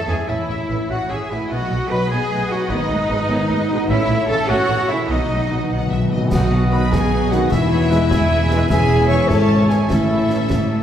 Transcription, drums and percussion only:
6.32 concert bass drum medium
6.32 snare medium
6.32 crash medium
6.93 concert bass drum medium
6.93 snare medium
7.32 snare medium
7.52 concert bass drum medium
7.52 snare medium
7.92 snare medium
8.11 concert bass drum medium
8.11 snare medium
8.51 snare medium
8.70 concert bass drum medium
8.70 snare medium
8.70 crash soft
9.30 concert bass drum medium
9.30 snare medium
9.70 snare medium
9.90 concert bass drum medium
9.90 snare medium
10.30 snare medium
10.50 concert bass drum medium
10.50 snare medium

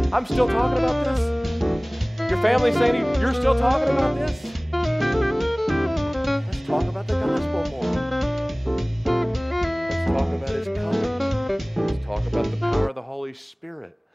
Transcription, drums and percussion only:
0.03 ride medium
0.31 snare soft
0.31 hi-hat pedal soft
0.31 ride medium
0.48 kick soft
0.48 ride soft
0.59 ride medium
0.76 ride soft
0.88 hi-hat pedal soft
0.88 ride medium
1.04 ride soft
1.16 ride medium
1.44 snare soft
1.44 hi-hat pedal medium
1.44 ride medium
1.61 kick soft
1.61 ride medium
1.82 snare soft
1.91 snare soft
2.00 hi-hat pedal medium
2.00 ride medium
2.18 ride soft
2.29 ride medium
2.58 hi-hat pedal medium
2.58 ride medium
2.74 ride soft
2.85 ride medium
3.14 hi-hat pedal medium
3.14 ride medium
3.31 ride soft
3.42 ride medium
3.70 hi-hat pedal medium
3.70 ride medium
3.87 ride soft
3.99 ride medium
4.27 hi-hat pedal soft
4.27 ride medium
4.44 snare soft
4.55 ride medium
4.83 hi-hat pedal medium
4.83 ride medium
5.00 snare soft
5.00 ride soft
5.12 ride medium
5.40 hi-hat pedal medium
5.40 ride medium
5.68 ride medium
5.97 hi-hat pedal medium
5.97 ride medium
6.13 ride soft
6.24 ride medium
6.52 hi-hat pedal medium
6.52 ride medium
6.80 ride soft
7.08 hi-hat pedal medium
7.08 ride medium
7.37 ride soft
7.65 hi-hat pedal soft
7.65 ride medium
7.82 snare soft
7.82 ride soft
7.93 ride soft
8.21 hi-hat pedal soft
8.21 ride medium
8.37 ride soft
8.49 ride medium
8.78 hi-hat pedal soft
8.78 ride medium
9.06 ride soft
9.34 hi-hat pedal soft
9.34 ride medium
9.63 ride medium
9.91 hi-hat pedal soft
9.91 ride medium
10.07 kick soft
10.07 ride soft
10.18 ride medium
10.47 hi-hat pedal soft
10.47 ride medium
10.75 ride soft
10.91 snare medium
11.03 hi-hat pedal medium
11.03 ride medium
11.19 snare soft
11.31 ride soft
11.59 hi-hat pedal medium
11.59 ride medium
11.88 ride soft
12.16 hi-hat pedal medium
12.16 ride medium
12.33 ride soft
12.44 ride medium
12.73 hi-hat pedal medium
12.73 ride medium

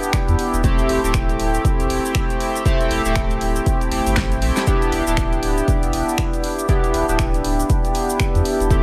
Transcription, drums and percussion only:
0.03 shaker medium
0.13 finger snap loud
0.13 kick medium
0.13 closed hi-hat medium
0.13 shaker medium
0.28 closed hi-hat medium
0.28 shaker soft
0.39 open hi-hat loud
0.54 closed hi-hat soft
0.54 shaker medium
0.64 kick loud
0.64 closed hi-hat medium
0.64 shaker medium
0.78 closed hi-hat medium
0.78 shaker soft
0.89 open hi-hat medium
1.04 closed hi-hat soft
1.04 shaker medium
1.14 finger snap loud
1.14 kick loud
1.14 closed hi-hat medium
1.14 shaker medium
1.29 closed hi-hat soft
1.29 shaker soft
1.40 open hi-hat loud
1.54 closed hi-hat soft
1.54 shaker medium
1.65 kick loud
1.65 closed hi-hat medium
1.65 shaker medium
1.80 closed hi-hat medium
1.80 shaker soft
1.90 open hi-hat loud
2.05 shaker medium
2.15 finger snap loud
2.15 kick loud
2.15 closed hi-hat medium
2.15 shaker medium
2.30 closed hi-hat medium
2.30 shaker soft
2.40 open hi-hat loud
2.55 closed hi-hat soft
2.55 shaker medium
2.65 kick loud
2.65 closed hi-hat medium
2.65 shaker medium
2.81 closed hi-hat medium
2.81 shaker soft
2.91 open hi-hat loud
3.05 closed hi-hat soft
3.05 shaker medium
3.16 finger snap loud
3.16 kick loud
3.16 closed hi-hat medium
3.16 shaker medium
3.30 closed hi-hat medium
3.30 shaker soft
3.41 open hi-hat loud
3.56 closed hi-hat soft
3.56 shaker medium
3.66 kick loud
3.66 closed hi-hat medium
3.66 shaker medium
3.81 closed hi-hat medium
3.81 shaker soft
3.92 open hi-hat loud
4.06 open hi-hat medium
4.06 shaker medium
4.16 finger snap loud
4.16 kick loud
4.16 snare loud
4.16 closed hi-hat medium
4.16 shaker medium
4.32 closed hi-hat medium
4.32 shaker soft
4.42 open hi-hat loud
4.56 snare medium
4.56 closed hi-hat soft
4.56 shaker medium
4.67 kick loud
4.67 closed hi-hat medium
4.67 shaker medium
4.82 closed hi-hat medium
4.82 shaker soft
4.92 open hi-hat loud
5.07 closed hi-hat soft
5.07 shaker medium
5.17 finger snap loud
5.17 kick loud
5.17 closed hi-hat medium
5.17 shaker medium
5.33 closed hi-hat medium
5.33 shaker soft
5.43 open hi-hat loud
5.58 closed hi-hat soft
5.58 shaker medium
5.68 kick loud
5.68 closed hi-hat medium
5.68 shaker medium
5.83 closed hi-hat medium
5.83 shaker soft
5.93 open hi-hat loud
6.09 shaker medium
6.18 finger snap loud
6.18 kick loud
6.18 closed hi-hat medium
6.18 shaker medium
6.33 closed hi-hat medium
6.33 shaker soft
6.44 open hi-hat loud
6.59 closed hi-hat soft
6.59 shaker medium
6.68 kick loud
6.68 closed hi-hat medium
6.68 shaker medium
6.84 closed hi-hat medium
6.84 shaker soft
6.94 open hi-hat loud
7.09 closed hi-hat soft
7.09 shaker medium
7.19 finger snap loud
7.19 kick loud
7.19 closed hi-hat medium
7.19 shaker medium
7.34 closed hi-hat medium
7.34 shaker soft
7.44 open hi-hat loud
7.60 closed hi-hat soft
7.60 shaker medium
7.69 kick loud
7.69 closed hi-hat medium
7.69 shaker medium
7.85 closed hi-hat medium
7.85 shaker soft
7.95 open hi-hat loud
8.10 shaker medium
8.20 finger snap loud
8.20 kick loud
8.20 closed hi-hat medium
8.20 shaker medium
8.35 closed hi-hat medium
8.35 shaker soft
8.45 open hi-hat loud
8.60 closed hi-hat soft
8.60 shaker medium
8.71 kick loud
8.71 closed hi-hat medium
8.71 shaker medium

